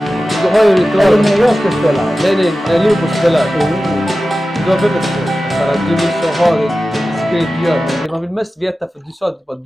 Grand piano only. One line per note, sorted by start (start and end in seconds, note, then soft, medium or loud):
0.00 0.28 F#5 loud
0.35 0.57 E5 loud
0.59 0.80 E5 loud
0.83 1.24 D5 medium
1.28 1.71 D5 medium
2.65 3.09 E5 medium
3.12 3.62 E5 medium
3.60 4.09 G5 loud
4.07 4.32 A5 medium
4.31 5.26 G5 loud
5.27 5.51 G5 loud
5.51 5.96 E5 medium
5.98 6.31 E5 medium
6.44 6.69 E5 medium
6.69 7.18 F#5 loud
7.15 7.77 E5 loud
7.81 7.87 D5 medium
7.90 8.06 C#5 medium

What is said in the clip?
För du har ju en ritual. Eller när jag ska spela? Nej, nej, när Liverpool spelar. Oh. För du har berättat för oss att, så här, du liksom har en viss grej du gör, men det man vill mest veta, för du sa att